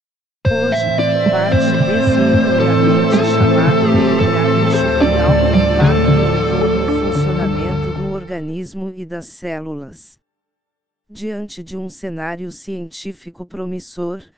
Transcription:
0.45 synth arpeggio sound A2, string machine A2 E3 C4, lead electric guitar C5
0.72 lead electric guitar E5
0.99 synth arpeggio sound E4, lead electric guitar D5
1.26 synth arpeggio sound A3
1.52 synth arpeggio sound A2, lead electric guitar C5
1.80 synth arpeggio sound D3
2.07 synth arpeggio sound A2
2.34 synth arpeggio sound A2
2.60 lead electric guitar A4
2.87 synth arpeggio sound E4
3.13 synth arpeggio sound A3, lead electric guitar A4
3.40 synth arpeggio sound A2
3.67 synth arpeggio sound D3
3.90 synth arpeggio sound A2, lead electric guitar G4
4.20 synth arpeggio sound A2, lead electric guitar A4
4.74 string machine D2 F3, synth arpeggio sound A4, lead electric guitar C5
5.00 synth arpeggio sound D4, lead electric guitar D5
5.28 synth arpeggio sound D3
5.54 synth arpeggio sound G3, lead electric guitar D5
5.81 synth arpeggio sound D3, lead electric guitar A4
6.08 synth arpeggio sound D3
6.61 synth arpeggio sound A4
6.88 string machine G2, synth arpeggio sound D4
7.15 synth arpeggio sound D3
7.42 synth arpeggio sound G3
7.69 synth arpeggio sound D3
7.96 synth arpeggio sound D3
8.49 synth arpeggio sound A4
8.76 synth arpeggio sound D4

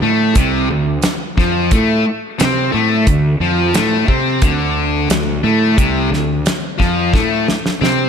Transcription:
0.02 fingered electric bass A2, distorted electric guitar A3
0.35 fingered electric bass C2, distorted electric guitar C3, kick, closed hi-hat
0.69 fingered electric bass D2, distorted electric guitar D3
1.02 snare, closed hi-hat
1.37 fingered electric bass F2, distorted electric guitar F3, kick, snare
1.71 fingered electric bass A2, distorted electric guitar A3, kick, closed hi-hat
2.39 fingered electric bass C3, distorted electric guitar C4, snare, closed hi-hat
2.72 fingered electric bass A2, distorted electric guitar A3
3.06 fingered electric bass D2, distorted electric guitar D3, kick, closed hi-hat
3.40 fingered electric bass F2, distorted electric guitar F3
3.74 fingered electric bass A2, distorted electric guitar A3, snare, closed hi-hat
4.08 fingered electric bass C3, distorted electric guitar C4, kick
4.42 fingered electric bass D2, distorted electric guitar D3, kick, closed hi-hat
5.10 fingered electric bass D2, distorted electric guitar D3, snare, closed hi-hat
5.44 fingered electric bass A2, distorted electric guitar A3
5.78 fingered electric bass C2, distorted electric guitar C3, kick, closed hi-hat
6.12 fingered electric bass D2, distorted electric guitar D3, snare
6.46 snare, closed hi-hat
6.78 fingered electric bass F2, distorted electric guitar F3, kick, snare
7.13 fingered electric bass A2, distorted electric guitar A3, kick, snare
7.48 snare
7.66 snare
7.81 fingered electric bass C3, distorted electric guitar C4, snare

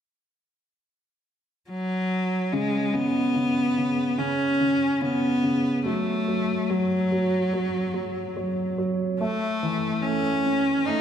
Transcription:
1.70 cello F#3
2.52 grand piano C#3, cello G#3
2.93 grand piano C#3, cello B3
3.36 grand piano C#3
3.78 grand piano C#3
4.18 grand piano C#3, cello C#4
4.60 grand piano C#3
5.02 grand piano C#3, cello B3
5.43 grand piano C#3
5.85 grand piano F#3, cello A3
6.28 grand piano F#3
6.70 cello F#3, grand piano F#3
7.12 grand piano F#3
7.53 grand piano F#3
7.94 grand piano F#3
8.37 grand piano F#3
8.78 grand piano F#3
9.20 cello A3, grand piano A3
9.63 grand piano E3
10.02 grand piano A3, cello C#4
10.46 grand piano C#4
10.85 grand piano A3, cello D#4

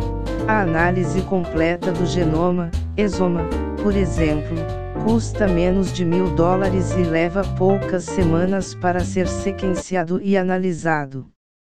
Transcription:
Already playing: grand piano E3 A#3 D4 A#4
0.00 upright bass G1, brush sweep, kick, snare
0.25 grand piano E4 C5, snare, ride
0.38 upright bass A#1, grand piano E3 A#3 D4 A4, hi-hat pedal
0.67 grand piano F4 D5
0.77 upright bass C2, brush sweep, kick, snare
1.04 grand piano E3 A#3 D4 A4
1.17 upright bass D2, kick, snare, hi-hat pedal
1.43 grand piano G4 E5, snare
1.55 upright bass E2, grand piano E4 C5, brush sweep, kick, snare
1.81 grand piano E3 A#3 D4 A4 A#4, snare
1.94 upright bass C2, grand piano G4, kick, snare, hi-hat pedal
1.98 grand piano A#3
2.21 grand piano E3 A#3 D4 A4, snare
2.34 upright bass D2, brush sweep, kick, snare
2.73 upright bass E2, kick, snare, hi-hat pedal
3.00 grand piano E4 C5
3.12 upright bass F2, grand piano D4 A#4, brush sweep, kick, snare
3.38 grand piano C4 A4, kick
3.51 upright bass D2, grand piano A3 D4 D#4 G4 A#4, snare, hi-hat pedal
3.77 grand piano D#4 C5, snare
3.90 upright bass C2, grand piano F4 D5, brush sweep, kick, snare
4.03 upright bass A1
4.15 upright bass F1, grand piano D#5, kick, ride
4.19 grand piano G4
4.28 upright bass A1, hi-hat pedal
4.55 grand piano D5, snare
4.59 grand piano F#4
4.68 upright bass F#1, brush sweep, kick, snare
4.95 grand piano D#3 A3 C4 F#4
5.07 upright bass G#1, kick, snare, hi-hat pedal
5.33 grand piano F4 C5, snare
5.46 upright bass A1, grand piano A4 D#5, brush sweep, kick, snare
5.85 upright bass B1, kick, snare, hi-hat pedal
6.12 grand piano D4 A#4, muted upright bass stroke, snare
6.25 upright bass C2, brush sweep, kick, snare
6.52 grand piano E4 C5
6.63 upright bass A1, grand piano E3 A#3 D4 A4, kick, snare, hi-hat pedal
6.90 grand piano F4 D5, snare
7.03 upright bass D2, brush sweep, kick, snare
7.42 upright bass C2, kick, snare, hi-hat pedal
7.69 grand piano G4 E5
7.81 upright bass E2, grand piano E4 C5, brush sweep, kick, snare
8.08 grand piano D4 A#4
8.20 upright bass G2, grand piano E3 A#3 D4 G4, kick, snare, hi-hat pedal
8.47 muted upright bass stroke, snare
8.59 upright bass A2, brush sweep, kick, snare
8.98 upright bass G2, kick, snare, hi-hat pedal
9.25 grand piano F4 D5, kick, snare
9.38 upright bass F2, brush sweep, kick, snare
9.62 grand piano E4 C5
9.76 upright bass E2, grand piano F3 C4 D4 F4 A4 D5, kick, snare, hi-hat pedal

